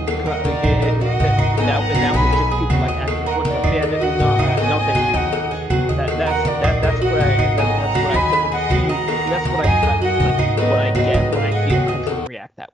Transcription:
Already playing: D#2
0.07 D#3 A#3 D#4 F#4, cowbell, high conga, claves
0.26 A#4 D#5 F#5, high conga
0.44 D#3 A#3 D#4 F#4 A#4 D5, cowbell, high conga
0.63 A#1 D#4, high conga, low conga, claves
0.82 A#4 D#5, muted steel-string acoustic guitar stroke, cowbell, high conga
1.00 A#3 D#4 F#4 D#5 F#5, high conga
1.19 G#1 D#3 A#3 D#4 F#4, cowbell, high conga
1.38 A#3 D#4 F#4, high conga, claves
1.57 D#3 F#3 B3 D#4 G#4 D#5 G#5, cowbell, high conga
1.75 F#5 A#5, high conga
1.95 D#3 F#3 B3 D#4 F#4 G#4, cowbell, high conga, claves
2.13 B1 D#4 G#5 B5, cowbell, high conga
2.33 muted steel-string acoustic guitar stroke, cowbell, high conga
2.51 B3 D#4 G#4, high conga
2.70 D#2 D#3 F#3 B3 D#4 F#4 G#4, cowbell, high conga, claves
2.88 B3 D#4 G#4 D#5, cowbell
3.07 D#3 A#3 D#4 F#4, cowbell, high conga, claves
3.26 A#4 D#5 F#5, high conga
3.45 D#3 A#3 D#4 F#4 A#4 D5, cowbell, high conga
3.64 D#2 D#4, high conga, low conga, claves
3.82 A#4 D#5, muted steel-string acoustic guitar stroke, cowbell, high conga
4.00 A#3 D#4 F#4 D#5 F#5, high conga
4.19 G#1 D#3 A#3 D#4 F#4, cowbell, high conga
4.38 A#3 D#4 F#4, high conga, claves
4.57 D#3 F#3 B3 D#4 G#4 D#5 G#5, cowbell, high conga
4.76 D#5 G#5, high conga
4.95 D#3 F#3 B3 D#4 F#4 G#4, cowbell, high conga, claves
5.13 D#2 D#4 D#5 F#5, cowbell, high conga
5.32 muted steel-string acoustic guitar stroke, cowbell, high conga
5.51 B3 D#4 G#4, high conga
5.70 D#2 D#3 F#3 B3 D#4 F#4 G#4, cowbell, high conga, claves
5.89 B3 D#4 G#4 D#5, cowbell, high conga
6.07 D#3 A#3 D#4 F#4, cowbell, high conga, claves
6.26 A#4 D#5 F#5, high conga
6.45 D#3 A#3 D#4 F#4 A#4 D5, cowbell, high conga
6.63 A#1 D#4, high conga, low conga, claves
6.83 A#4 D#5, muted steel-string acoustic guitar stroke, cowbell, high conga, low conga
7.01 A#3 D#4 F#4 D#5 F#5, high conga
7.19 G#1 D#3 A#3 D#4 F#4, cowbell, high conga
7.38 A#3 D#4 F#4, high conga, claves
7.57 D#3 F#3 B3 D#4 G#4 D#5 G#5, cowbell, high conga
7.77 F#5 A#5, high conga
7.94 D#3 F#3 B3 D#4 F#4 G#4, cowbell, high conga, claves
8.14 D#2 D#4 G#5 B5, cowbell, high conga
8.33 muted steel-string acoustic guitar stroke, cowbell, high conga
8.51 B3 D#4 G#4 D#5 F#5, high conga
8.70 D#2 D#3 F#3 B3 D#4 F#4 G#4, cowbell, high conga, claves
8.89 B3 D#4 G#4 D#5 F#5 A#5, cowbell
9.08 D#3 A#3 D#4 F#4, cowbell, high conga, claves
9.27 A#4, high conga
9.45 D#3 A#3 D#4 F#4, cowbell, high conga
9.64 F#2 D#4 D#5 G#5, high conga, low conga, claves
9.82 muted steel-string acoustic guitar stroke, cowbell, high conga, low conga
10.01 A#3 D#4 F#4 D#5 F#5, high conga
10.20 G#2 D#3 A#3 D#4 F#4, cowbell, high conga
10.38 A#3 D#4 F#4, high conga, claves
10.57 D#3 F#3 B3 D#4 G#4 B4 D#5, cowbell, high conga
10.76 high conga
10.95 D#3 F#3 B3 D#4 F#4 G#4 B4 D#5, cowbell, high conga, claves
11.14 G#2 D#4, cowbell, high conga
11.32 B4 F5, muted steel-string acoustic guitar stroke, cowbell, high conga
11.51 B3 D#4 G#4 D#5 F#5, high conga
11.70 D#2 D#3 F#3 B3 D#4 F#4 G#4, cowbell, high conga, claves
11.88 B3 D#4 G#4 D#5, cowbell
12.07 D#3 A#3 D#4 F#4, cowbell, high conga

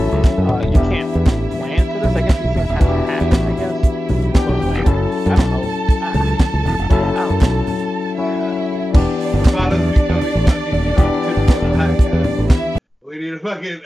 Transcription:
Already playing: F#3 C#4 A4 E5
0.00 E4 A4
0.11 C#2, closed hi-hat
0.24 kick, snare, clap, high conga
0.38 F#2
0.49 mid tom, high conga
0.63 D#1, floor tom
0.74 E1 E3 B3 D4 E4 G4 E5, kick, closed hi-hat, muted conga
1.00 open hi-hat
1.14 E2, closed hi-hat
1.26 A1, kick, snare, clap, closed hi-hat, high conga
1.51 open hi-hat, low conga
1.64 closed hi-hat
1.78 kick, closed hi-hat, muted conga
2.03 B1, open hi-hat, muted conga, low conga
2.17 closed hi-hat
2.29 kick, snare, clap, closed hi-hat, high conga
2.44 B1
2.55 E1, open hi-hat, high conga
2.69 D#1, closed hi-hat
2.80 E1 E3 B3 D4 F#4, kick, closed hi-hat, muted conga
2.89 G4
3.07 open hi-hat
3.20 E2, closed hi-hat
3.32 A1, kick, snare, clap, closed hi-hat, high conga
3.57 open hi-hat, low conga
3.70 closed hi-hat
3.83 kick, closed hi-hat, muted conga
4.09 B1, open hi-hat, muted conga, low conga
4.22 closed hi-hat
4.34 E3 B3 D4 G4 G5, kick, snare, clap, closed hi-hat, high conga
4.49 B1
4.60 E1, open hi-hat, high conga
4.75 F1, closed hi-hat
4.84 F#1 F#3 C#4 E4 A4 A5, kick, closed hi-hat, muted conga
5.12 open hi-hat
5.26 F#2, closed hi-hat
5.37 B1, kick, snare, clap, closed hi-hat, high conga
5.63 open hi-hat, low conga
5.76 closed hi-hat
5.89 kick, closed hi-hat, muted conga
6.14 C#2, open hi-hat, muted conga, low conga
6.28 closed hi-hat
6.39 kick, snare, clap, closed hi-hat, high conga
6.54 C#2
6.65 E1, open hi-hat, high conga
6.79 F1, closed hi-hat
6.89 F#1 F#3 C#4 E4 A4, kick, closed hi-hat, muted conga
7.16 open hi-hat
7.30 F#2, closed hi-hat
7.41 B1, kick, snare, clap, closed hi-hat, high conga
7.67 open hi-hat, low conga
7.79 closed hi-hat
8.18 F#3 C#4 E4 F#4 E5
8.93 E1 E3 B3 D4 G4 D5, kick, crash, muted conga
9.20 open hi-hat
9.34 G1
9.45 kick, snare, clap, closed hi-hat, high conga
9.59 E1
9.71 E2, open hi-hat, low conga
9.96 muted fingered electric bass stroke, kick, closed hi-hat
10.10 E2
10.21 open hi-hat, muted conga
10.35 A1
10.47 kick, snare, clap, closed hi-hat, high conga
10.72 D#1, open hi-hat, high conga
10.96 E1 E3 B3 D4 G4, kick, closed hi-hat, muted conga
11.23 open hi-hat
11.37 G1
11.48 kick, snare, clap, closed hi-hat, high conga
11.62 E1
11.73 E2, open hi-hat, low conga
11.99 muted fingered electric bass stroke, kick, closed hi-hat, muted conga
12.13 E2
12.24 open hi-hat, muted conga, low conga
12.38 A1
12.50 E4 E5, kick, snare, clap, closed hi-hat, high conga
12.75 high conga

